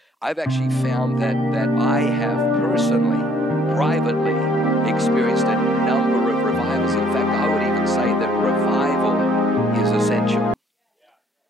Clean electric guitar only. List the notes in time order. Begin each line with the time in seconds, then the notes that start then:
0.46 C3
0.84 A#3
1.21 G4
1.60 D4
1.98 A#3
2.36 D4
2.74 A#3
3.12 D4
3.50 D#3
3.88 A#3
4.26 G4
4.63 C4
5.01 A#3
5.39 C4
5.77 A#3
6.15 C4
6.53 F2
6.91 G#3
7.29 G4
7.67 C4
8.05 G#3
8.43 C4
8.81 G#3
9.19 C4
9.57 A#2
9.95 G#3
10.33 F4